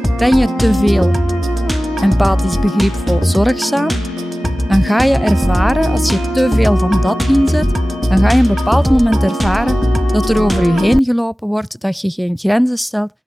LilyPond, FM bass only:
\new Staff \with { instrumentName = "FM bass" } { \clef bass \time 4/4 \key bes \minor \tempo 4 = 109 bes,,16 r16 f,,16 r16 bes,,16 r16 des,16 f,8. bes,,4~ bes,,16 bes,,16~ | bes,,8 f,,16 r16 bes,,16 r16 des,16 f,16 r2 | c,16 r16 bes,,16 r16 c,16 r16 ees,16 ges,,8. c,4~ c,16 c,16~ | c,8 bes,,16 r16 c,16 r16 ees,16 ges,,16 r8 bes,,16 c,4 ees,16 |
ees,,16 r16 des,16 r16 ees,,16 r16 ges,,16 bes,,8. ees,,4~ ees,,16 ees,,16 | }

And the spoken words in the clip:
Ben je te veel empathisch, begripvol, zorgzaam, dan ga je ervaren, als je te veel van dat inzet, dan ga je een bepaald moment ervaren dat er over je heen gelopen wordt, dat je geen grenzen stelt,